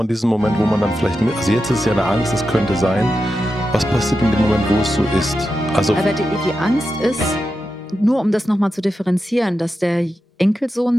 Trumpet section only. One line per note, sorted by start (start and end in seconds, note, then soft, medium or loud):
0.40 0.81 G4 medium
0.84 0.98 C5 medium
0.98 1.13 A#4 medium
1.13 1.27 C5 medium
1.26 1.69 C#5 medium
1.69 1.83 D#5 medium
1.84 1.98 C#5 medium
1.98 2.12 F5 medium
2.11 2.52 D#5 medium
2.53 2.67 C#5 medium
2.68 2.75 C5 medium
2.83 2.96 A#4 medium
2.96 3.77 F#4 medium
3.80 4.20 G#4 medium
4.20 4.34 C#5 medium
4.35 4.48 C5 medium
4.49 4.62 C#5 medium
4.62 5.04 D#5 medium
5.04 5.18 C#5 medium
5.20 5.33 D#5 medium
5.34 5.48 F5 medium
5.47 6.77 D#5 medium
7.21 7.39 D#5 medium